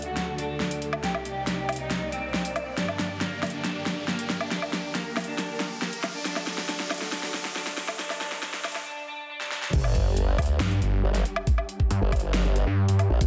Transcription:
Already playing: D2 D3 A3 F#4 A4, riser
0.02 F#4, closed hi-hat
0.17 snare, closed hi-hat
0.38 D4, closed hi-hat
0.60 snare
0.71 closed hi-hat
0.82 closed hi-hat
0.93 low woodblock
1.04 C2 C3 A#3 D#4 G4 D5, snare, closed hi-hat
1.15 low woodblock
1.25 closed hi-hat
1.47 G4, snare, closed hi-hat
1.69 closed hi-hat, low woodblock
1.72 closed hi-hat
1.76 D#4, closed hi-hat
1.91 snare, closed hi-hat
2.12 C4, closed hi-hat
2.34 snare
2.45 closed hi-hat
2.56 closed hi-hat, low woodblock
2.77 G2 D3 D4 G4, snare, closed hi-hat
2.88 low woodblock
2.99 snare, closed hi-hat
3.21 A#3, snare, closed hi-hat
3.43 snare, closed hi-hat, low woodblock
3.46 closed hi-hat
3.50 D4, closed hi-hat
3.64 D4, snare, closed hi-hat
3.86 snare, closed hi-hat
4.08 A#3, snare
4.19 closed hi-hat
4.30 snare, closed hi-hat
4.41 D4, low woodblock
4.51 D#2 D#3 D4 A#4, snare, closed hi-hat
4.62 low woodblock
4.73 snare, closed hi-hat
4.95 A#3, snare, closed hi-hat
5.17 snare, closed hi-hat, low woodblock
5.20 closed hi-hat
5.24 D4, closed hi-hat
5.38 D4, snare, closed hi-hat
5.60 snare, closed hi-hat
5.82 A#3, snare
5.93 closed hi-hat
6.04 snare, closed hi-hat, low woodblock
6.15 D4
6.25 D2 D3 A3 D4 F#4 A4, snare, closed hi-hat
6.36 snare, low woodblock
6.47 snare, closed hi-hat
6.58 snare
6.69 D4, snare, closed hi-hat
6.80 snare
6.91 snare, closed hi-hat, low woodblock
6.94 closed hi-hat
6.98 snare, closed hi-hat
7.12 D4, snare, closed hi-hat
7.23 snare
7.34 snare, closed hi-hat
7.45 snare
7.56 D4, snare
7.67 snare, closed hi-hat
7.78 snare, closed hi-hat
7.88 snare, low woodblock
7.99 C2 C3 D4 D#4 A#4, snare, closed hi-hat
8.10 snare, low woodblock
8.21 D4, snare, closed hi-hat
8.32 snare
8.43 D4, snare, closed hi-hat
8.54 snare
8.64 D4, snare, closed hi-hat, low woodblock
8.68 closed hi-hat
8.72 snare, closed hi-hat, low woodblock
8.86 D4
9.08 D4
9.30 D4
9.41 snare
9.51 D4, snare
9.62 snare
9.73 G1 G3 D4 G4, kick, closed hi-hat, crash, sub drop
9.84 low woodblock
9.95 kick, closed hi-hat
10.17 closed hi-hat
10.38 D2, kick, closed hi-hat, low woodblock
10.42 closed hi-hat
10.46 closed hi-hat
10.60 G2, snare, closed hi-hat
10.71 closed hi-hat
10.82 G1, closed hi-hat
11.04 G1
11.15 snare, closed hi-hat
11.25 closed hi-hat
11.36 low woodblock
11.47 kick, closed hi-hat
11.58 low woodblock
11.69 closed hi-hat
11.80 kick
11.91 G2, closed hi-hat
12.02 G1
12.12 kick, closed hi-hat, low woodblock
12.16 closed hi-hat
12.20 closed hi-hat
12.34 snare, closed hi-hat
12.45 closed hi-hat
12.56 closed hi-hat
12.67 G2
12.88 G2, closed hi-hat
12.99 closed hi-hat, low woodblock
13.10 A#1
13.21 G1, kick, closed hi-hat

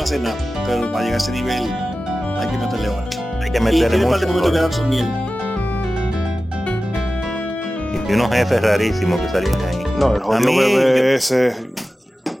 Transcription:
Already playing: G4 B4 E5
0.00 D2 D3 F#4
0.12 B3 E4 G4 A4 B4 E5
0.26 D4 E4 G4 B4 E5, cross-stick, ride
0.39 B3 D4 F#4 G4 B4 E5, kick, ride
0.54 G1 G2 D4 G4 B4 F#5
0.68 G4 B4 F#5
0.80 D4, muted cavaquinho stroke
0.93 F#3 B3 D4 G4 B4 F#5
1.10 G1 D3
1.25 F#3 B3 D4
1.36 D4 G4 B4 F#5
1.49 G4 B4 F#5
1.64 D2 G2 F#3 B3 D4 G4 B4 F#5
1.79 G4 B4 F#5
1.92 E4, muted cavaquinho stroke
2.06 F#3 B3 D4 G4 B4 F#5
2.21 G1 D3 D4
2.35 F#3 B3 D4 G4 B4 F#5
2.48 A1 C4 D4 G4 B4 F#5
2.60 G4 B4 F#5
2.76 B1 B2 F3 A3 B3 D4 A4 B4 F5
2.91 A4 B4 F5
3.05 B3, muted cavaquinho stroke
3.17 F3 A3 D4 A4 B4 F5
3.33 B1 B2
3.47 F3 A3 D4
3.60 D4 A4 B4 F5
3.73 A4 B4 F5
3.88 E2 E3 G#3 B3 D4 G#4 B4 E5
4.02 G#4 B4 E5
4.15 F#4, muted cavaquinho stroke
4.28 B3 D4 G#4 B4 E5
4.43 E2 B2 E4
4.58 B3 D4 G#4 B4 E5
4.70 A#1 D4 G#4 B4 E5
4.84 G#4 B4 E5
4.99 A1 A2 G3 C4 E4 A4 C5 E5 G5
5.13 C5 E5 G5
5.27 A4, muted cavaquinho stroke
5.39 G3 C4 E4 C5 E5 G5
5.56 A1 E3 G4
5.70 G3 C4 E4
5.83 F#4 A4 C5 E5 G5
5.96 C5 E5 G5
6.12 E2 A2 G3 C4 E4 A4 C5 E5 G5
6.25 C5 E5 G5
6.38 muted cavaquinho stroke
6.51 G3 C4 E4 C5 E5 G5
6.66 A1 E3 F#4
6.81 G3 C4 E4 C5 E5 G5
6.93 B1 E4 A4 C5 E5 G5
7.07 C5 E5 G5
7.22 C#2 C#3 G#3 B3 E4 B4 C#5 E5
7.35 B4 C#5 E5
7.49 muted cavaquinho stroke
7.61 G#3 B3 E4 B4 C#5 E5
7.77 C#2 G#2 D#4
7.93 G#3 B3 E4
8.04 C#4 E4 B4 C#5 E5
8.18 B4 C#5 E5
8.34 F#2 E3 A#3 C#4 F#4 A#4 C#5 E5
8.48 A#4 C#5 E5
8.59 G#4, muted cavaquinho stroke
8.74 E3 A#3 C#4 A#4 C#5 E5
8.89 F#2 C#3 F#4
9.03 E3 A#3 C#4 A#4 C#5 E5
9.16 C#2 E4 F#4 A#4 C#5 E5
9.31 A#4 C#5 E5
9.43 B1 B2 F#3 A3 D4 A4 B4 D5, kick, cross-stick, closed hi-hat
9.60 A4 B4 D5, cross-stick, closed hi-hat
9.71 D4, muted cavaquinho stroke, closed hi-hat
9.85 F#3 A3 D4 A4 B4 D5, kick, cross-stick
10.01 B1 F#2, kick, closed hi-hat
10.15 cross-stick

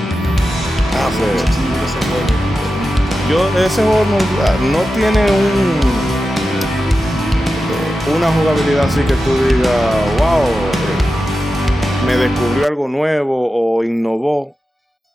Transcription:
Already playing: G3 D4 G4 D5
0.11 mid tom
0.25 floor tom
0.36 E1 E2 B2 E3 G3 B3 E4 G4 E5, kick, crash
0.63 E1 E2 B2 E3 G3 B3 E4, open hi-hat
0.77 G3 B3 E4, kick
0.91 E1 E2 B2 E3 G3 B3 E4, snare, open hi-hat
1.04 G3 B3 E4
1.18 E1 E2 B2 E3 G3 B3 E4, open hi-hat
1.32 G3 B3 E4
1.46 E1 E2 B2 E3, kick, open hi-hat
1.73 E1 E2 B2 E3 G3 B3 E4, open hi-hat
1.87 G3 B3 E4
2.00 F#1 E2 B2 E3 G3 B3 E4, snare, open hi-hat
2.27 G1 G2 D3 G3 B3 D4 G4 D5, kick, open hi-hat
2.41 G3 B3 D4
2.53 G1 G2 D3 G3 B3 D4, open hi-hat
2.81 G1 G2 D3 G3 B3 D4, open hi-hat
2.95 G3 B3 D4, kick
3.09 G1 G2 D3 G3 B3 D4, snare, open hi-hat
3.23 G3 B3 D4
3.37 G1 G2 D3 G3 B3 D4, open hi-hat
3.50 G3 B3 D4
3.65 G1 G2 D3 G3, open hi-hat
3.91 G1 G2 D3 G3 B3 D4, open hi-hat
4.06 G3 B3 D4
4.18 G1 G2 D3 G3 B3 D4, snare, open hi-hat
4.45 C2 C3 G3 C4 E4 G4 E5, kick, open hi-hat
4.59 G3 C4 E4
4.72 C2 C3 G3 C4 E4 E5, open hi-hat
4.90 D5
4.99 C2 C3 G3 C4 E4 C5, open hi-hat
5.14 G3 C4 E4 B4, kick
5.26 C2 C3 G3 C4 E4, snare, open hi-hat
5.40 G3 C4 E4
5.53 C2 C3 G3 C4 E4, open hi-hat
5.67 G3 C4 E4
5.82 C2 C3 G3 C4, kick, open hi-hat
6.08 C2 C3 G3 C4 E4, open hi-hat
6.22 G3 C4 E4 C5
6.36 G2 C3 G3 C4 E4, snare, open hi-hat
6.51 B4
6.63 G1 C3 G3 C4 E4 G4, open hi-hat
6.78 G3 C4 E4
6.90 A1 A2 E3 A3 C4 E4 A4 E5, kick, open hi-hat
7.18 A1 A2 E3 A3 C4 E4, open hi-hat
7.32 A3 C4 E4, kick
7.44 A1 A2 E3 A3 C4 E4, snare, open hi-hat
7.58 A3 C4 E4
7.72 A1 A2 E3 A3 C4 E4, open hi-hat
7.86 A3 C4 E4
8.00 A1 A2 E3 A3, open hi-hat
8.26 A1 A2 E3 A3 C4 E4, open hi-hat
8.40 A3 C4 E4
8.53 A1 A2 E3 A3 C4 E4, snare
8.80 F#1 A2 E3 A3 C4 E4, mid tom
8.95 A3 C4 E4, floor tom
9.07 E1 E2 B2 E3 G3 B3 E4 G4 E5, kick, open hi-hat, crash
9.35 E1 E2 B2 E3 G3 B3 E4, open hi-hat
9.50 G3 B3 E4, kick
9.63 E1 E2 B2 E3 G3 B3 E4, snare, open hi-hat
9.77 G3 B3 E4
9.90 E1 E2 B2 E3 G3 B3 E4, open hi-hat
10.05 G3 B3 E4, snare
10.18 E1 E2 B2 E3, kick, open hi-hat
10.45 E1 E2 B2 E3 G3 B3 E4, open hi-hat
10.59 G3 B3 E4
10.72 F#1 E2 B2 E3 G3 B3, snare, open hi-hat
10.76 E4
10.99 G1 G2 D3 G3 B3 D4 G4 D5, kick, open hi-hat
11.14 G3 B3 D4
11.27 G1 G2 D3 G3 B3 D4, open hi-hat
11.53 G1 G2 D3 G3 B3 D4, open hi-hat
11.67 G3 B3 D4, kick
11.80 G1 G2 D3 G3 B3 D4, snare, open hi-hat
11.93 G3 B3 D4
12.07 G1 G2 D3 G3 B3 D4, open hi-hat
12.21 G3 B3 D4
12.34 G1 G2 D3 G3, open hi-hat
12.61 D3

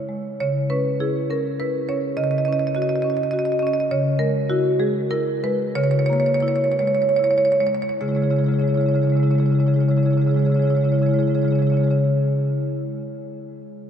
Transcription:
Already playing: C#3 E4
0.09 G#3
0.40 C#3 C#5
0.70 C#4 B4
1.00 E4 G#4
1.30 C#4 A#4
1.60 E4 B4
1.89 C#4 C#5
2.17 C#3 D#5
2.24 D#5
2.31 D#5
2.38 D#5
2.45 C#4 D#5
2.53 D#5
2.59 D#5
2.67 D#5
2.75 F#4 D#5
2.82 D#5
2.89 D#5
2.96 D#5
3.02 C#4 D#5
3.10 D#5
3.17 D#5
3.23 D#5
3.31 F#4 D#5
3.39 D#5
3.45 D#5
3.52 D#5
3.59 C#4 D#5
3.67 D#5
3.73 D#5
3.80 D#5
3.91 C#3 C#5
4.19 G#3 A#4
4.50 E4 F#4
4.79 G#3 G#4
5.11 E4 A#4
5.44 G#3 B4
5.75 C#3 C#5
5.84 C#5
5.91 C#5
5.99 C#5
6.06 A#3 C#5
6.13 C#5
6.20 C#5
6.26 C#5
6.34 C#5
6.40 E4 C#5
6.48 C#5
6.56 C#5
6.64 C#5
6.72 C#5
6.79 G#3 C#5
6.87 C#5
6.95 C#5
7.02 C#5
7.09 C#5
7.16 E4 C#5
7.24 C#5
7.31 C#5
7.38 C#5
7.45 C#5
7.52 C#5
7.60 G#3 C#5
7.67 C#5
7.75 C#5
7.82 C#5
7.89 C#5
8.01 C#3 G#3 E4 G#4 C#5
8.08 C#3 G#3 E4 G#4 C#5
8.15 G#3 E4 G#4 C#5
8.21 C#3 G#3 E4 G#4 C#5
8.30 C#3 G#3 E4 G#4 C#5
8.36 C#3 G#3 E4 G#4 C#5
8.44 E4 G#4 C#5
8.49 C#3 G#3 C#5
8.54 G#3 E4 G#4
8.59 C#3 E4 G#4 C#5
8.64 G#3 C#5
8.68 C#3 G#3 E4 G#4
8.74 C#3 E4 G#4 C#5
8.80 G#3 E4 C#5
8.86 C#3 G#3 G#4 C#5
8.92 C#3 E4 G#4 C#5
8.96 G#3 E4
9.02 C#3 G#3 G#4 C#5
9.07 E4 G#4 C#5
9.12 C#3 G#3 E4
9.17 G#3 G#4 C#5
9.23 C#3 E4 G#4 C#5
9.27 C#3 G#3 E4 C#5
9.31 G#3 G#4
9.38 C#3 E4 G#4 C#5
9.43 G#3 E4 C#5
9.47 C#3 G#3 G#4
9.52 E4 G#4 C#5
9.59 C#3 G#3 E4 G#4 C#5
9.66 C#3 G#3 E4 G#4 C#5
9.74 G#3 E4 G#4 C#5
9.79 C#3 E4 C#5
9.83 G#3 G#4
9.88 C#3 G#3 E4 G#4 C#5
9.96 C#3 G#3 E4 G#4 C#5
10.03 C#3 G#3 E4 G#4 C#5
10.11 G#3 E4 G#4 C#5
10.17 C#3 E4 C#5
10.21 G#3 G#4 C#5
10.26 C#3 G#3 E4 G#4
10.31 E4 C#5
10.36 C#3 G#3 G#4 C#5
10.42 C#3 G#3 E4 G#4 C#5
10.50 G#3 E4 G#4
10.54 C#3 E4 C#5
10.59 G#3 G#4 C#5
10.64 C#3 G#3 E4 G#4
10.70 E4 C#5
10.74 C#3 G#3 G#4 C#5
10.78 E4 G#4
10.82 C#3 G#3 E4 C#5
10.89 G#3 G#4 C#5
10.93 C#3 E4 G#4
10.98 G#3 E4 C#5
11.02 C#3 G#3 G#4
11.06 E4 C#5
11.11 C#3 G#3 G#4 C#5
11.16 C#3 E4 G#4
11.20 G#3 E4 C#5
11.27 C#3 G#3 G#4 C#5
11.31 E4 G#4 C#5
11.35 C#3 G#3 E4
11.42 C#3 G#3 E4 G#4 C#5
11.48 G#4 C#5
11.52 C#3 G#3 E4 C#5
11.59 C#3 G#3 E4 G#4 C#5
11.67 G#3 E4 G#4 C#5
11.72 C#3 E4 G#4
11.77 G#3 E4 C#5
11.81 C#3 G#4 C#5
11.87 C#3 G#3 E4 G#4
11.91 C#5

